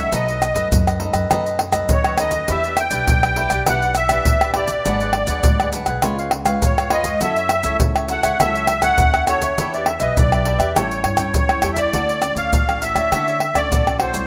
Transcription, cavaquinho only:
Already playing: A4 C#5 E5
0.12 D#4 A4 B4 D#5
0.28 A4 B4 D#5
0.41 muted cavaquinho stroke
0.54 A4 B4 D#5
0.87 A4 B4 D#5
0.99 D#4 A4 B4 D#5
1.13 A4 B4 D#5
1.30 D#4 A4 B4 D#5
1.46 A4 B4 D#5
1.60 muted cavaquinho stroke
1.72 A4 B4 D#5
2.06 A4 B4 D#5
2.19 D#4 A4 B4 D#5
2.33 A4 B4 D#5
2.50 E4 G4 B4 D5
2.65 G4 B4 D5
2.78 muted cavaquinho stroke
2.91 G4 B4 D5
3.23 G4 B4 D5
3.37 E4 G4 B4 D5
3.51 G4 B4 D5
3.67 E4 G4 B4 D5
3.83 G4 B4 D5
3.97 muted cavaquinho stroke
4.11 G4 B4 D5
4.43 G4 B4 D5
4.55 E4 G4 B4 D5
4.69 G4 B4 D5
4.85 D4 G#4 B4 F#5
5.01 G#4 B4 F#5
5.15 muted cavaquinho stroke
5.28 G#4 B4 F#5
5.61 G#4 B4 F#5
5.73 D4 G#4 B4 F#5
5.87 G#4 B4 F#5
6.03 F4 B4 C#5 F5
6.19 B4 C#5 F5
6.33 muted cavaquinho stroke
6.45 B4 C#5 F5
6.78 B4 C#5 F5
6.90 F4 B4 C#5 F5
7.04 B4 C#5 F5
7.20 F#4 A4 C#5 E5
7.37 A4 C#5 E5
7.51 muted cavaquinho stroke
7.64 A4 C#5 E5
7.96 A4 C#5 E5
8.10 F#4 A4 C#5 E5
8.23 A4 C#5 E5
8.40 F#4 A4 C#5 E5
8.56 A4 C#5 E5
8.69 muted cavaquinho stroke
8.82 A4 C#5 E5
9.15 A4 C#5 E5
9.28 F#4 A4 C#5 E5
9.42 A4 C#5 E5
9.58 D4 G4 B4 E5
9.74 G4 B4 E5
9.87 muted cavaquinho stroke
10.01 G4 B4 E5
10.32 G4 B4 E5
10.45 D4 G4 B4 E5
10.58 G4 B4 E5
10.75 G4 A4 C#5 G5
10.91 A4 C#5 G5
11.05 muted cavaquinho stroke
11.18 A4 C#5 G5
11.50 A4 C#5 G5
11.63 G4 A4 C#5 G5
11.77 A4 C#5 G5
11.94 F#4 A4 C#5 D5
12.09 A4 C#5 D5
12.22 muted cavaquinho stroke
12.35 A4 C#5 D5
12.67 A4 C#5 D5
12.81 F#4 A4 C#5 D5
12.95 A4 C#5 D5
13.12 F#4 A4 C#5 D5
13.28 A4 C#5 D5
13.41 muted cavaquinho stroke
13.54 A4 C#5 D5
13.71 F#4 A4 C#5 D5
13.99 F#4 A4 C#5 D5
14.13 A4 C#5 D5

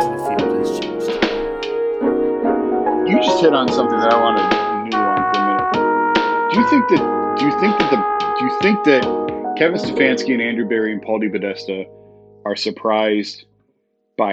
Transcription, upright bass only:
0.00 C#2
0.39 F#1
3.69 G#1
5.18 B1
5.75 G#1
6.57 A#1
6.97 G#1
9.03 F1
9.85 G#1

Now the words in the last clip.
to the field has changed. You just hit on something that I want to noodle on for a minute. Do you think that do you think that the do you think that Kevin Stefanski and Andrew Berry and Paul DePodesta are surprised by